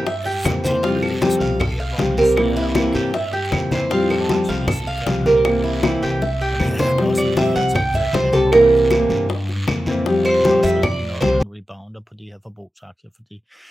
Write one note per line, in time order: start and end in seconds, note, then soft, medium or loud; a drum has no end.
0.00 0.41 G2 medium
0.06 0.25 E5 medium
0.06 muted nylon-string guitar stroke medium
0.06 high bongo medium
0.06 high conga soft
0.06 long guiro medium
0.25 0.63 G4 medium
0.25 high bongo soft
0.25 high conga soft
0.45 1.35 F2 loud
0.45 0.63 E3 soft
0.45 0.64 A#3 medium
0.45 0.64 C4 medium
0.45 0.63 E4 medium
0.45 high bongo medium
0.45 low bongo medium
0.45 high conga medium
0.45 short guiro medium
0.45 claves medium
0.64 0.83 E3 soft
0.64 0.83 A#3 medium
0.64 0.83 C4 medium
0.64 0.83 E4 medium
0.64 0.83 C5 medium
0.64 high bongo soft
0.64 high conga medium
0.64 short guiro medium
0.83 1.20 F3 medium
0.83 1.21 G3 medium
0.83 1.21 C4 medium
0.83 1.02 F4 medium
0.83 1.22 G4 medium
0.83 high bongo medium
0.83 high conga soft
0.83 long guiro medium
1.02 1.40 A4 medium
1.02 high conga soft
1.02 claves medium
1.21 1.59 F3 medium
1.21 1.60 G3 medium
1.21 1.60 C4 medium
1.21 1.60 G4 medium
1.21 high bongo medium
1.21 high conga loud
1.21 short guiro medium
1.40 1.94 C2 loud
1.40 1.60 F5 medium
1.40 high conga soft
1.40 short guiro medium
1.60 1.79 A4 medium
1.60 muted nylon-string guitar stroke medium
1.60 high bongo medium
1.60 high conga soft
1.60 low conga medium
1.60 long guiro medium
1.60 claves medium
1.79 2.17 F5 medium
1.79 high conga soft
1.98 2.89 C2 medium
1.98 2.17 F3 medium
1.98 2.17 G3 soft
1.98 2.18 C4 medium
1.98 2.17 G4 medium
1.98 high bongo medium
1.98 low bongo medium
1.98 high conga medium
1.98 short guiro medium
2.17 2.37 G3 medium
2.17 2.37 C4 medium
2.17 2.36 G4 medium
2.17 2.55 A#4 medium
2.17 high conga medium
2.17 short guiro medium
2.36 2.75 C3 medium
2.36 2.75 E3 medium
2.36 2.75 A#3 medium
2.36 2.76 C4 medium
2.36 2.76 E4 medium
2.36 high bongo medium
2.36 high conga soft
2.36 long guiro medium
2.36 claves medium
2.56 2.94 E4 medium
2.56 high conga soft
2.75 3.13 C3 medium
2.75 3.14 E3 medium
2.75 3.14 A#3 medium
2.75 3.14 C4 medium
2.75 3.14 E4 medium
2.75 high bongo medium
2.75 high conga loud
2.75 short guiro medium
2.75 claves medium
2.94 3.48 G2 medium
2.94 3.13 G4 medium
2.94 high bongo soft
2.94 high conga soft
2.94 short guiro medium
3.13 3.33 E5 medium
3.13 muted nylon-string guitar stroke medium
3.13 high bongo medium
3.13 high conga soft
3.13 long guiro medium
3.33 3.70 G4 medium
3.33 high bongo soft
3.33 high conga soft
3.52 4.43 F2 loud
3.52 3.72 E3 medium
3.52 3.72 A#3 medium
3.52 3.72 C4 medium
3.52 3.71 E4 medium
3.52 high bongo medium
3.52 low bongo medium
3.52 high conga medium
3.52 short guiro medium
3.52 claves medium
3.71 3.91 E3 medium
3.71 3.91 A#3 medium
3.71 3.91 C4 medium
3.71 3.90 E4 medium
3.71 3.90 C5 medium
3.71 high bongo soft
3.71 high conga medium
3.71 short guiro medium
3.91 4.28 F3 medium
3.91 4.29 G3 medium
3.91 4.30 C4 medium
3.91 4.10 F4 medium
3.91 4.30 G4 medium
3.91 high bongo medium
3.91 high conga soft
3.91 long guiro medium
4.10 4.47 A4 medium
4.10 high conga soft
4.10 claves medium
4.29 4.67 F3 medium
4.29 4.67 G3 medium
4.29 4.68 C4 medium
4.29 4.68 G4 medium
4.29 high bongo medium
4.29 high conga loud
4.29 short guiro medium
4.48 5.02 C2 loud
4.48 4.67 F5 medium
4.48 high conga soft
4.48 short guiro medium
4.67 4.87 A4 medium
4.67 muted nylon-string guitar stroke medium
4.67 high bongo medium
4.67 high conga soft
4.67 low conga medium
4.67 long guiro medium
4.67 claves medium
4.87 5.24 F5 medium
4.87 high conga soft
5.06 5.97 C2 medium
5.06 5.25 F3 medium
5.06 5.25 G3 medium
5.06 5.25 C4 medium
5.06 5.24 G4 soft
5.06 high bongo medium
5.06 low bongo medium
5.06 high conga medium
5.06 short guiro medium
5.25 5.45 G3 medium
5.25 5.44 C4 medium
5.25 5.44 G4 medium
5.25 5.63 A#4 medium
5.25 high conga medium
5.25 short guiro medium
5.45 5.82 C3 medium
5.45 5.82 E3 medium
5.45 5.83 A#3 medium
5.45 5.83 C4 medium
5.45 5.83 E4 medium
5.45 high bongo medium
5.45 high conga soft
5.45 long guiro medium
5.45 claves medium
5.64 6.01 E4 medium
5.64 high conga soft
5.83 6.20 C3 medium
5.83 6.20 E3 medium
5.83 6.20 A#3 medium
5.83 6.21 C4 medium
5.83 6.21 E4 medium
5.83 high bongo medium
5.83 high conga loud
5.83 short guiro medium
5.83 claves medium
6.02 6.56 C2 loud
6.02 6.21 G4 medium
6.02 high conga soft
6.02 short guiro medium
6.21 6.40 E5 medium
6.21 muted nylon-string guitar stroke medium
6.21 low bongo medium
6.21 high conga soft
6.21 long guiro medium
6.41 6.78 G4 medium
6.41 high conga soft
6.59 7.50 F2 loud
6.59 6.78 E3 medium
6.59 6.79 A#3 soft
6.59 6.78 C4 soft
6.59 6.78 E4 medium
6.59 low bongo medium
6.59 high conga medium
6.59 short guiro medium
6.59 claves medium
6.79 6.98 E3 medium
6.79 6.98 A#3 medium
6.79 6.98 C4 medium
6.79 6.98 E4 medium
6.79 6.98 C5 medium
6.79 low bongo medium
6.79 high conga medium
6.79 short guiro medium
6.98 7.36 F3 medium
6.98 7.36 G3 medium
6.98 7.37 C4 medium
6.98 7.37 G4 medium
6.98 high bongo medium
6.98 high conga soft
6.98 long guiro medium
7.18 7.36 D5 medium
7.18 high conga soft
7.18 claves medium
7.37 7.74 F3 medium
7.37 7.74 G3 medium
7.37 7.75 C4 medium
7.37 7.75 G4 medium
7.37 7.55 E5 medium
7.37 high bongo medium
7.37 high conga loud
7.37 short guiro medium
7.56 8.10 C2 loud
7.56 7.75 F#5 loud
7.56 high conga soft
7.56 short guiro medium
7.74 7.94 G5 medium
7.74 muted nylon-string guitar stroke medium
7.74 high bongo medium
7.74 high conga soft
7.74 low conga medium
7.74 long guiro medium
7.74 claves medium
7.94 8.13 E5 medium
7.94 high conga soft
7.94 low conga medium
8.13 9.04 C2 loud
8.13 8.32 F3 soft
8.13 8.33 G3 soft
8.13 8.33 C4 medium
8.13 8.32 G4 medium
8.13 8.33 C5 medium
8.13 high bongo medium
8.13 low bongo medium
8.13 high conga medium
8.13 short guiro medium
8.33 8.53 G3 medium
8.33 8.52 C4 medium
8.33 8.51 G4 medium
8.33 8.52 A4 medium
8.33 high conga medium
8.33 short guiro medium
8.52 8.90 C3 medium
8.52 8.90 E3 medium
8.52 8.90 A#3 medium
8.52 8.91 C4 medium
8.52 8.91 E4 medium
8.52 9.25 A#4 medium
8.52 high bongo medium
8.52 high conga soft
8.52 long guiro medium
8.52 claves medium
8.72 high conga soft
8.90 9.29 C3 medium
8.90 9.29 E3 medium
8.90 9.29 A#3 medium
8.90 9.29 C4 medium
8.90 9.30 E4 medium
8.90 high bongo medium
8.90 high conga medium
8.90 short guiro medium
8.90 claves medium
9.09 9.63 G2 loud
9.09 high bongo soft
9.09 high conga soft
9.09 short guiro medium
9.29 muted nylon-string guitar stroke medium
9.29 high bongo medium
9.29 high conga soft
9.29 long guiro medium
9.49 high bongo soft
9.49 high conga soft
9.67 10.58 F2 loud
9.67 9.87 E3 medium
9.67 9.87 A#3 medium
9.67 9.87 C4 medium
9.67 9.86 E4 medium
9.67 high bongo medium
9.67 low bongo medium
9.67 high conga medium
9.67 short guiro medium
9.67 claves medium
9.86 10.06 E3 medium
9.86 10.06 A#3 medium
9.86 10.06 C4 medium
9.86 10.05 E4 medium
9.86 high bongo soft
9.86 high conga medium
9.86 short guiro medium
10.06 10.43 F3 medium
10.06 10.44 G3 medium
10.06 10.45 C4 medium
10.06 10.45 G4 medium
10.06 high bongo medium
10.06 long guiro medium
10.25 10.61 C5 loud
10.25 high conga soft
10.25 claves medium
10.44 10.82 F3 medium
10.44 10.83 G3 medium
10.44 10.83 C4 medium
10.44 10.83 G4 medium
10.44 high bongo medium
10.44 high conga loud
10.44 short guiro medium
10.63 11.17 F2 loud
10.63 10.82 E5 loud
10.63 high conga soft
10.63 short guiro medium
10.82 11.19 D5 medium
10.82 muted nylon-string guitar stroke medium
10.82 high bongo medium
10.82 high conga soft
10.82 low conga medium
10.82 long guiro medium
10.82 claves medium
11.03 high conga soft
11.21 11.43 C2 loud
11.21 11.40 F3 medium
11.21 11.40 G3 medium
11.21 11.40 C4 medium
11.21 11.39 G4 medium
11.21 11.40 C5 medium
11.21 high bongo medium
11.21 low bongo medium
11.21 high conga medium
11.21 short guiro medium
11.40 11.43 G4 medium